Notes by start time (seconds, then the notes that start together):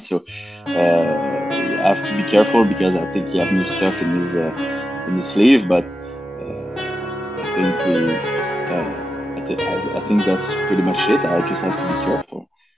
0.27 G#2
0.66 C#4
1.04 C#3
1.50 E4
1.83 C#3
2.03 D#4
2.35 C#4
2.60 C#2
3.38 G#2 E4
3.70 E4
3.85 D#4
4.14 C#3
4.56 C#4
4.93 C#3
5.71 C#2
6.47 G#2
6.76 F#4
7.26 C#3
7.37 A#4
7.43 G#4
7.63 B4
7.79 C#5
7.94 B4
8.03 C#3
8.07 A#4
8.24 G#4
8.38 F#4
8.67 C#4
8.80 C#2
9.58 G#2 A#4
10.18 F#4
10.38 C#3
10.49 G#4
10.97 F#4
11.09 F#4
11.14 C#3
11.39 E4
11.69 D#4
11.77 C#4 E4
11.88 C#2 D#4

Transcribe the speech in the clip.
So uh, I have to be careful because I think he have new stuff in his uh, in his sleeve, but uh, I think we. Uh, I, th- I, think that's pretty much it. I just have to be careful.